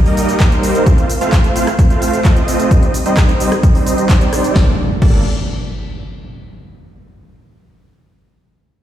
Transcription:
0.06 0.38 G3 medium
0.06 0.38 A#3 medium
0.06 0.38 D#4 medium
0.06 0.38 A#4 medium
0.06 0.38 D#5 loud
0.06 open hi-hat medium
0.06 shaker soft
0.17 open hi-hat loud
0.17 shaker medium
0.29 closed hi-hat soft
0.29 shaker soft
0.40 0.84 A#3 medium
0.40 0.84 A#4 medium
0.40 0.84 C5 loud
0.40 kick loud
0.40 clap loud
0.40 closed hi-hat medium
0.40 shaker soft
0.52 closed hi-hat soft
0.52 shaker soft
0.63 open hi-hat loud
0.63 shaker medium
0.75 closed hi-hat soft
0.75 shaker soft
0.86 1.06 A3 medium
0.86 1.06 C5 medium
0.86 1.06 F5 medium
0.86 kick loud
0.86 closed hi-hat medium
0.86 shaker soft
0.98 closed hi-hat soft
0.98 shaker soft
1.10 open hi-hat medium
1.10 shaker medium
1.21 1.53 A3 medium
1.21 1.53 C4 medium
1.21 1.53 F4 medium
1.21 1.53 C5 medium
1.21 1.53 F5 loud
1.21 closed hi-hat soft
1.21 shaker soft
1.32 kick loud
1.32 cross-stick medium
1.32 clap loud
1.32 closed hi-hat medium
1.32 shaker soft
1.44 closed hi-hat soft
1.44 shaker soft
1.56 1.68 A3 medium
1.56 1.68 C4 medium
1.56 1.68 F4 medium
1.56 1.68 C5 medium
1.56 1.68 F5 loud
1.56 open hi-hat loud
1.56 shaker medium
1.67 cross-stick medium
1.67 closed hi-hat soft
1.67 shaker soft
1.79 kick loud
1.79 closed hi-hat medium
1.79 shaker soft
1.90 2.22 A3 medium
1.90 2.22 C4 medium
1.90 2.22 F4 medium
1.90 2.22 C5 medium
1.90 2.22 F5 loud
1.90 closed hi-hat soft
1.90 shaker soft
2.02 open hi-hat loud
2.02 shaker medium
2.13 closed hi-hat soft
2.13 shaker soft
2.25 2.68 A3 loud
2.25 2.68 C4 medium
2.25 2.68 F4 medium
2.25 2.68 D#5 loud
2.25 kick loud
2.25 clap loud
2.25 closed hi-hat medium
2.25 shaker soft
2.37 closed hi-hat soft
2.37 shaker soft
2.48 open hi-hat loud
2.48 shaker medium
2.60 closed hi-hat soft
2.60 shaker soft
2.71 2.91 G3 medium
2.71 2.91 C4 medium
2.71 2.91 D#4 medium
2.71 2.91 C5 medium
2.71 2.91 D#5 loud
2.71 kick loud
2.71 closed hi-hat medium
2.71 shaker soft
2.83 closed hi-hat soft
2.83 shaker soft
2.94 open hi-hat loud
2.94 shaker medium
3.06 3.38 G3 medium
3.06 3.38 C4 medium
3.06 3.38 D#4 medium
3.06 3.38 C5 medium
3.06 3.38 D#5 loud
3.06 closed hi-hat soft
3.06 shaker soft
3.17 kick loud
3.17 cross-stick medium
3.17 clap loud
3.17 closed hi-hat medium
3.17 shaker soft
3.29 closed hi-hat soft
3.29 shaker soft
3.40 3.53 G3 medium
3.40 3.53 C4 medium
3.40 3.53 D#4 medium
3.40 3.53 C5 medium
3.40 3.52 D#5 loud
3.40 open hi-hat loud
3.40 shaker medium
3.52 cross-stick medium
3.52 closed hi-hat soft
3.52 shaker soft
3.63 kick loud
3.63 closed hi-hat medium
3.63 shaker soft
3.75 4.07 G3 medium
3.75 4.07 C4 medium
3.75 4.07 D#4 medium
3.75 4.07 C5 medium
3.75 4.07 D#5 loud
3.75 open hi-hat medium
3.75 shaker soft
3.87 open hi-hat loud
3.87 shaker medium
3.98 closed hi-hat soft
3.98 shaker soft
4.09 4.53 C4 medium
4.09 4.53 D#4 medium
4.09 kick loud
4.09 clap loud
4.09 closed hi-hat medium
4.09 shaker soft
4.21 closed hi-hat soft
4.21 shaker soft
4.33 cross-stick medium
4.33 open hi-hat loud
4.33 shaker medium
4.44 closed hi-hat soft
4.44 shaker soft
4.56 4.69 G1 loud
4.56 4.69 G3 medium
4.56 4.69 A#3 medium
4.56 4.69 D4 medium
4.56 4.69 A4 medium
4.56 4.69 D5 medium
4.56 kick loud
4.56 snare medium
4.56 impact medium
5.02 5.23 G1 medium
5.02 5.19 G3 medium
5.02 5.19 A#3 medium
5.02 5.19 D4 medium
5.02 5.19 A4 medium
5.02 5.19 D5 loud
5.02 kick loud
5.02 crash medium

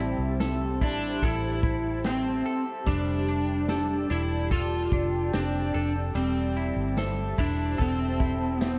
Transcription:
0.00 0.16 A1 loud
0.00 2.86 G3 medium
0.00 0.86 C4 medium
0.00 2.04 C4 medium
0.00 0.80 E4 medium
0.00 1.10 E4 medium
0.00 8.79 G4 medium
0.00 0.40 A4 medium
0.00 2.82 C5 medium
0.00 2.82 E5 medium
0.00 6.11 A5 loud
0.00 ride soft
0.18 0.81 C2 medium
0.40 1.22 A4 medium
0.40 snare loud
0.40 ride medium
0.40 tambourine medium
0.81 1.20 A1 medium
0.81 1.24 D4 loud
0.81 1.62 E4 medium
0.81 kick medium
0.81 ride soft
1.22 2.41 A1 loud
1.22 2.08 E4 loud
1.22 2.45 A4 medium
1.22 kick medium
1.22 ride medium
1.63 2.95 E4 medium
1.63 kick loud
1.63 ride soft
2.04 3.32 C4 medium
2.04 2.63 C4 medium
2.04 snare loud
2.04 ride medium
2.04 tambourine medium
2.46 3.69 A4 medium
2.46 ride soft
2.86 4.06 F1 loud
2.86 6.15 G3 medium
2.86 4.11 D4 loud
2.86 6.12 D5 medium
2.86 6.12 G5 medium
2.86 kick loud
2.86 ride medium
3.28 4.09 D4 medium
3.28 ride soft
3.68 4.80 G4 medium
3.68 4.51 A4 medium
3.68 snare loud
3.68 ride medium
3.68 tambourine medium
4.10 4.88 E1 medium
4.10 4.92 D4 medium
4.10 4.52 E4 loud
4.10 ride soft
4.51 5.34 F4 loud
4.51 5.74 A4 medium
4.51 kick medium
4.51 ride medium
4.92 5.31 F1 loud
4.92 6.24 D4 medium
4.92 kick loud
4.92 ride soft
5.33 5.73 F1 medium
5.33 8.61 C4 medium
5.33 5.92 D4 loud
5.33 snare loud
5.33 ride medium
5.33 tambourine medium
5.74 6.14 F1 medium
5.74 6.97 A4 medium
5.74 6.53 A4 medium
5.74 ride soft
6.15 6.74 E1 loud
6.15 8.79 G3 medium
6.15 6.94 C4 medium
6.15 8.79 C5 medium
6.15 8.79 E5 medium
6.15 8.79 A5 medium
6.15 ride medium
6.57 7.38 E4 medium
6.57 ride soft
6.76 7.35 G1 medium
6.97 7.78 A4 medium
6.97 8.09 C5 medium
6.97 snare loud
6.97 ride medium
6.97 tambourine medium
7.38 7.77 E1 medium
7.38 7.81 D4 loud
7.38 8.19 E4 medium
7.38 kick medium
7.38 ride medium
7.78 8.79 E1 loud
7.78 8.59 C4 medium
7.78 8.79 A4 medium
7.78 kick medium
7.78 ride medium
8.20 8.79 E4 medium
8.20 kick loud
8.20 ride soft
8.59 8.79 B3 medium
8.59 8.79 C4 medium
8.59 snare loud
8.59 ride medium
8.59 tambourine medium

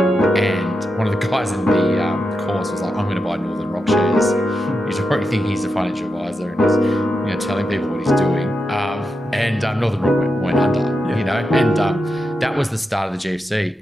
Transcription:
0.00 0.15 F#3 medium
0.00 0.15 C#4 medium
0.00 0.16 F4 medium
0.00 0.16 G#4 medium
0.00 0.17 C#5 medium
0.19 1.38 G#2 medium
0.19 1.39 B3 medium
0.19 1.39 D#4 medium
0.19 1.40 F#4 medium
0.24 1.40 A#4 loud
1.66 3.25 G#2 medium
1.66 3.26 B3 medium
1.66 3.26 D#4 medium
1.66 3.27 F#4 medium
1.71 3.27 A#4 loud
3.88 4.08 G#2 medium
3.88 4.09 B3 medium
3.88 4.10 D#4 medium
3.88 4.10 F#4 medium
3.93 4.11 G#4 medium
4.13 5.71 G#2 medium
4.13 4.20 A#3 medium
4.13 5.72 D#4 medium
4.13 5.73 F#4 medium
4.17 5.75 B3 medium
4.17 5.74 A#4 loud
6.58 7.78 G#2 medium
6.58 7.78 B3 medium
6.58 7.79 D#4 medium
6.58 7.79 F#4 medium
6.63 7.80 A#4 medium
8.06 9.65 C#3 medium
8.06 9.65 B3 medium
8.06 9.66 D#4 medium
8.06 9.66 F#4 medium
8.11 9.67 G#4 medium
10.02 10.43 C#3 medium
10.02 10.43 B3 medium
10.02 10.44 D#4 medium
10.02 10.45 F#4 medium
10.07 10.45 B4 medium
10.51 11.51 C#3 medium
10.51 11.51 B3 medium
10.51 11.52 D#4 medium
10.51 11.52 F#4 medium
10.56 11.53 G#4 medium
11.50 12.63 D#3 medium
11.50 12.63 C#4 medium
11.50 12.63 F4 medium
11.50 12.63 F#4 medium
11.55 12.63 A#4 medium

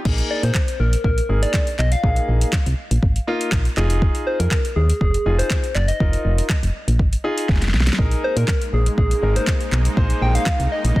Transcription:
0.05 0.22 A#1 loud
0.05 0.52 A#3 medium
0.05 0.52 D#4 medium
0.05 0.52 G#4 loud
0.05 kick loud
0.05 crash medium
0.18 closed hi-hat medium
0.31 0.45 D5 medium
0.43 0.51 A#2 medium
0.43 0.82 C5 medium
0.43 closed hi-hat medium
0.54 kick loud
0.54 snare medium
0.54 clap loud
0.68 closed hi-hat medium
0.80 0.96 A#1 medium
0.80 1.04 A#4 medium
0.93 closed hi-hat medium
1.04 1.21 A#1 medium
1.04 1.44 A#4 loud
1.04 kick loud
1.18 closed hi-hat medium
1.29 1.45 G#1 loud
1.29 1.65 A#3 medium
1.29 1.65 D#4 medium
1.29 1.65 G#4 medium
1.43 1.80 D5 loud
1.43 closed hi-hat medium
1.54 kick loud
1.54 snare medium
1.54 clap loud
1.67 closed hi-hat medium
1.79 1.95 B1 medium
1.79 1.94 D#5 loud
1.79 clap medium
1.92 2.66 F5 loud
1.92 closed hi-hat medium
2.03 2.20 A#1 loud
2.03 2.50 A#3 medium
2.03 2.51 D#4 medium
2.03 2.51 G#4 medium
2.03 kick loud
2.16 closed hi-hat soft
2.28 2.45 A#1 loud
2.41 closed hi-hat medium
2.53 kick loud
2.53 snare medium
2.53 clap loud
2.66 2.74 C2 medium
2.66 closed hi-hat medium
2.91 2.99 A#1 medium
2.91 closed hi-hat medium
3.03 3.19 G#1 loud
3.03 kick medium
3.16 closed hi-hat medium
3.27 3.63 A#3 medium
3.27 3.63 D#4 medium
3.27 3.63 F4 loud
3.41 closed hi-hat medium
3.52 3.69 A#1 medium
3.52 kick loud
3.52 snare medium
3.52 clap loud
3.65 closed hi-hat medium
3.77 4.10 F1 loud
3.77 4.57 D#4 medium
3.77 4.57 F4 medium
3.77 4.57 G#4 loud
3.77 clap medium
3.90 closed hi-hat medium
4.02 kick loud
4.15 closed hi-hat soft
4.27 4.41 C5 medium
4.40 4.47 F2 loud
4.40 4.75 A#4 medium
4.40 closed hi-hat medium
4.51 kick loud
4.51 snare medium
4.51 clap loud
4.65 closed hi-hat medium
4.76 4.92 D#2 medium
4.76 4.99 G#4 medium
4.90 closed hi-hat medium
5.01 5.17 F1 loud
5.01 5.36 G#4 loud
5.01 kick loud
5.14 closed hi-hat medium
5.26 5.42 F1 medium
5.26 5.61 D#4 medium
5.26 5.62 F4 medium
5.26 5.62 G#4 medium
5.39 5.77 C5 loud
5.39 closed hi-hat medium
5.50 kick loud
5.50 snare medium
5.50 clap loud
5.64 closed hi-hat medium
5.75 5.92 F#1 medium
5.75 5.89 D5 loud
5.75 clap medium
5.88 6.63 D#5 loud
5.88 closed hi-hat medium
6.00 6.17 F1 loud
6.00 6.47 D#4 medium
6.00 6.47 F4 medium
6.00 6.47 A#4 medium
6.00 kick loud
6.13 closed hi-hat soft
6.25 6.41 F1 loud
6.38 closed hi-hat medium
6.49 kick loud
6.49 snare medium
6.49 clap loud
6.63 6.71 F1 medium
6.63 closed hi-hat medium
6.88 7.01 A#1 medium
6.88 closed hi-hat medium
6.99 7.16 G#1 medium
6.99 kick loud
7.13 closed hi-hat medium
7.24 7.60 D#4 medium
7.24 7.60 F4 medium
7.24 7.60 G#4 loud
7.38 closed hi-hat medium
7.49 7.75 F1 medium
7.49 kick loud
7.49 snare medium
7.56 snare medium
7.62 snare medium
7.62 closed hi-hat medium
7.68 snare medium
7.74 7.90 B1 loud
7.74 snare medium
7.80 snare medium
7.87 snare loud
7.87 closed hi-hat medium
7.93 snare medium
7.98 8.15 A#1 loud
7.98 11.00 G#3 medium
7.98 11.00 A#3 medium
7.98 8.45 D#4 medium
7.98 11.00 D#4 medium
7.98 8.46 G#4 medium
7.98 8.46 A#4 loud
7.98 kick loud
8.11 closed hi-hat soft
8.24 8.39 C5 loud
8.37 8.44 A#2 loud
8.37 8.75 A#4 loud
8.37 closed hi-hat medium
8.48 kick loud
8.48 snare medium
8.48 clap loud
8.62 closed hi-hat medium
8.73 8.89 A#1 medium
8.73 8.98 G#4 medium
8.86 closed hi-hat medium
8.98 9.14 A#1 loud
8.98 9.38 G#4 loud
8.98 kick loud
9.11 closed hi-hat medium
9.23 9.39 G#1 medium
9.23 9.58 D#4 medium
9.23 9.58 G#4 medium
9.23 9.59 A#4 medium
9.36 9.72 C5 medium
9.36 closed hi-hat medium
9.47 kick loud
9.47 snare medium
9.47 clap loud
9.61 closed hi-hat medium
9.72 9.88 B1 medium
9.72 clap medium
9.85 closed hi-hat medium
9.97 10.13 A#1 loud
9.97 10.44 D#4 medium
9.97 10.44 G#4 medium
9.97 10.44 C5 loud
9.97 kick loud
10.10 closed hi-hat medium
10.22 10.38 A#1 loud
10.22 10.37 G5 loud
10.35 10.73 F5 loud
10.35 closed hi-hat medium
10.46 kick loud
10.46 snare loud
10.46 clap loud
10.60 10.67 C2 medium
10.60 closed hi-hat medium
10.72 10.96 D#5 medium
10.84 10.92 A#1 medium
10.84 closed hi-hat medium
10.96 11.00 G#1 loud
10.96 11.00 D#5 medium
10.96 kick loud

